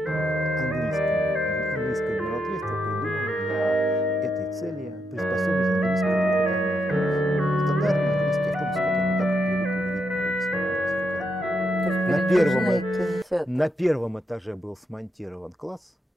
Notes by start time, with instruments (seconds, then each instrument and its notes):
Already playing: harp C4
0.06 harp D#2, clarinet C5
0.71 clarinet D#5
0.91 harp G3 A#3 D#4, clarinet D5
0.96 harp G4
1.35 clarinet C5
1.76 clarinet A4
2.19 clarinet F4
2.62 harp G#2, clarinet G4
3.04 clarinet G#4
3.27 clarinet A#4
3.49 harp G#3 C4 D#4 G4
5.17 harp F#2, clarinet C#5
5.82 clarinet E5
6.03 harp G#3 A#3 E4 F#4, clarinet D#5
6.46 clarinet C#5
6.89 harp D2 F#3 C#4, clarinet A4
6.94 harp A3 F#4
7.39 clarinet F#4
7.85 harp B1, clarinet D5
8.54 clarinet F#5
8.74 harp F#3 B3 C#4 F#4, clarinet E5
9.19 clarinet D5
9.65 clarinet B4
10.10 clarinet B4
10.52 harp F#1, clarinet C#5
11.21 clarinet F#5
11.40 harp F#3 A3 F#4, clarinet E5
11.45 harp E4
11.89 clarinet C#5
12.35 clarinet B4
12.81 clarinet A4